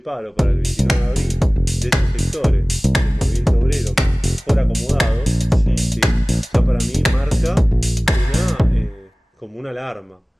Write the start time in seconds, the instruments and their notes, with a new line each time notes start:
0.39 fingered electric bass F1, kick, closed hi-hat
0.65 open hi-hat
0.79 fingered electric bass C2, closed hi-hat
0.90 finger snap, kick, closed hi-hat
1.16 fingered electric bass F1, open hi-hat
1.30 closed hi-hat
1.42 kick, closed hi-hat
1.56 fingered electric bass F1
1.67 open hi-hat
1.82 closed hi-hat
1.92 fingered electric bass F1, finger snap, kick, closed hi-hat
2.19 fingered electric bass F1, open hi-hat
2.33 closed hi-hat
2.44 fingered electric bass F1, kick, closed hi-hat
2.70 open hi-hat
2.84 fingered electric bass C2, closed hi-hat
2.95 finger snap, kick, closed hi-hat
3.21 fingered electric bass F1, kick, open hi-hat
3.35 closed hi-hat
3.47 kick, closed hi-hat
3.61 fingered electric bass F1
3.72 open hi-hat
3.87 closed hi-hat
3.98 fingered electric bass F1, finger snap, kick, closed hi-hat
4.24 fingered electric bass F1, open hi-hat
4.38 closed hi-hat
4.49 fingered electric bass A#1, kick, closed hi-hat
4.75 open hi-hat
4.89 fingered electric bass F1, closed hi-hat
5.00 finger snap, kick, closed hi-hat
5.26 fingered electric bass A#1, open hi-hat
5.41 closed hi-hat
5.52 kick, closed hi-hat
5.66 fingered electric bass A#1
5.77 open hi-hat
5.92 closed hi-hat
6.03 fingered electric bass A#1, finger snap, kick, closed hi-hat
6.29 fingered electric bass A#1, open hi-hat
6.43 closed hi-hat
6.54 fingered electric bass A#1, kick, closed hi-hat
6.80 open hi-hat
6.94 fingered electric bass F1, closed hi-hat
7.05 finger snap, kick, closed hi-hat
7.31 fingered electric bass A#1, kick, open hi-hat
7.46 closed hi-hat
7.57 kick, closed hi-hat
7.71 fingered electric bass A#1
7.83 open hi-hat
7.97 closed hi-hat
8.08 fingered electric bass F1, finger snap, kick, closed hi-hat
8.34 fingered electric bass A#1, open hi-hat
8.48 closed hi-hat
8.60 fingered electric bass A#1, kick